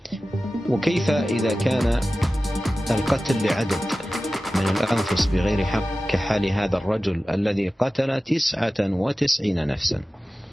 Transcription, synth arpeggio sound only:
0.12 G3
0.23 G3
0.33 G3
0.44 G#3
0.54 A#3
0.65 D#4
0.75 G3
0.86 G3
0.96 G3
1.07 G#3
1.18 A#3
1.28 D#4
1.39 G3
1.50 G3
1.60 G3
1.71 G#3
1.81 G3
1.92 G3
2.02 G3
2.13 G#3
2.23 A#3
2.34 D#4
2.44 G3
2.55 G3
2.65 G3
2.76 G#3
2.87 A#3
2.98 D#4
3.08 G3
3.19 G3
3.29 G3
3.40 G#3
3.50 A#3
3.61 D#4
3.71 G3
3.82 G3
3.92 G3
4.03 G#3
4.13 A#3
4.24 D#4
4.34 G3
4.45 G3
4.56 G3
4.66 G#3
4.77 A#3
4.88 D#4
4.98 G3
5.09 G3
5.19 G3

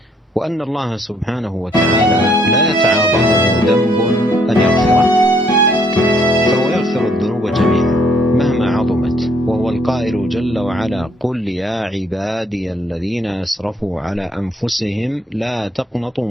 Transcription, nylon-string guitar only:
1.74 E2 B2 E3 G#3 B3 E4
2.20 E3 G#3 B3 E4
2.45 E3 G#3 B3 E4
2.67 E3 G#3 B3 E4
3.13 E2 B2 E3 G#3 B3 E4
3.60 E3 G#3 B3 E4
4.08 E3 G#3 B3 E4
4.32 E3 G#3 B3 E4
4.55 E2 B2 E3 G#3 B3 F#4
5.03 E3 G#3 B3 F#4
5.48 E3 G#3 B3 F#4
5.71 E3 G#3 B3 F#4
5.95 E2 B2 E3 G#3 B3 F#4
6.45 E3 G#3 B3 F#4
6.72 E3 G#3 B3 F#4
6.97 E3 G#3 B3 F#4
7.48 E2
7.52 B2 E3
7.59 G#3 B3
7.64 F#4

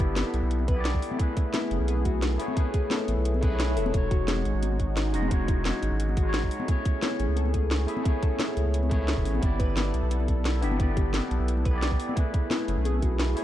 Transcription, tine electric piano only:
Already playing: B3 E4 G4 D5 E5
0.74 B3 E4
0.78 G4 D5
1.16 A3 E4
1.21 G#4 B4
2.38 A3 E4 G#4 C#5
2.53 A3 E4
2.58 G#4 B4
3.41 A3 E4 G#4 B4
3.48 A3 E4
3.52 G#4 C#5
3.91 G#3 D#4
3.95 F#4 C#5
5.12 G#3 D#4 F#4 D#5
5.28 G#3 D#4
5.32 F#4 C#5
6.22 G#3 D#4
6.27 F#4 C#5
6.65 A3 E4
6.69 G#4 C#5
7.87 A3 E4 G#4 E5
8.02 A3 E4
8.06 G#4 C#5
8.89 A3 E4 G#4 C#5
8.97 A3 E4
9.01 G#4 E5
9.39 B3 E4
9.44 G4 D5
10.61 B3 E4 G4 E5
10.76 B3 E4
10.81 G4 D5
11.71 B3 E4
11.75 G4 D5
12.14 A3 E4
12.18 G#4 B4
13.35 A3 E4 G#4 C#5

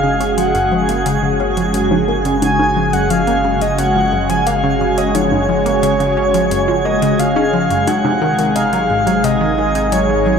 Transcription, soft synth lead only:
Already playing: F5
0.38 F#5
2.42 G#5
2.93 F#5
3.10 F5
3.62 D#5
3.79 F#5
4.30 G#5
4.47 F5
4.98 D#5
5.15 C#5
6.85 D#5
7.19 F5
7.88 F#5
8.56 F5
9.24 D#5
9.93 C#5

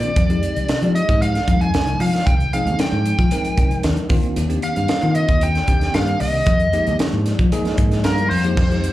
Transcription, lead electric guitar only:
Already playing: D5
0.95 D#5
1.22 F5
1.61 G#5
2.01 F5
2.26 G5
2.53 F5
2.80 G5
4.64 F5
5.15 D#5
5.43 G5
5.94 F5
6.21 D#5
8.04 A#4
8.30 C5

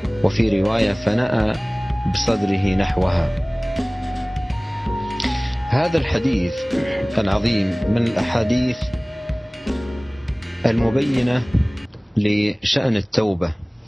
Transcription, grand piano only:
Already playing: A#4 D#5
0.02 G#3 C#4 F#4 B4
4.86 G#3 C#4 F#4 A#4
6.70 G#3 C#4 F4 A#4
6.79 F#4
7.81 G#3 C#4 F#4 A#4
9.66 G#3 C#4 F#4 A#4
10.77 G#3 C#4 F#4 C#5

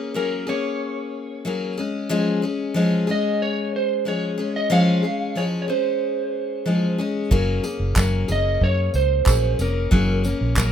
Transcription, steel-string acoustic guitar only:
Already playing: A#3 C#4 G#4
0.14 F#3 A#3 C#4 G#4
0.47 A#3 C#4 G#4
1.45 F#3 A#3 C#4 G#4
1.78 G#3 C#4 G#4
2.09 F3 G#3 C#4 G#4
2.42 G#3 C#4 G#4
2.74 F3 G#3 C#4 G#4
3.07 G#3 C#4 G#4
4.05 F3 G#3 C#4 G#4
4.38 G#3 C#4 G#4
4.70 F3 G#3 C#4 G#4
5.03 G#3 C#4 G#4
5.35 F3 G#3 C#4 G#4
5.68 G#3 C#4 G#4
6.66 F3 G#3 C#4 G#4
6.98 G#3 C#4 G#4
7.31 F#3 A#3 C#4 G#4
7.63 A#3 C#4 G#4
7.96 F#3 A#3 C#4 G#4
8.28 A#3 C#4 G#4
9.26 F#3 A#3 C#4 G#4
9.59 A#3 C#4 G#4
9.91 F#3 A#3 C#4 G#4
10.24 A#3 C#4 G#4
10.56 F#3 A#3 C#4 G#4

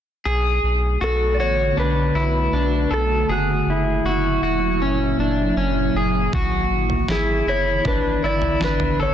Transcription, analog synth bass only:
0.25 B1
0.63 B1
1.01 B1
1.39 A1
1.77 B1
2.15 B1
2.52 B1
2.91 B1
3.28 F#1
3.67 F#1
4.04 F#1
4.42 E1
4.80 F#1
5.18 F#1
5.56 F#1
5.94 F#1
6.33 G#1
6.70 G#1
7.08 G#1
7.46 F#1
7.85 G#1
8.23 G#1
8.60 G#1
8.99 G#1

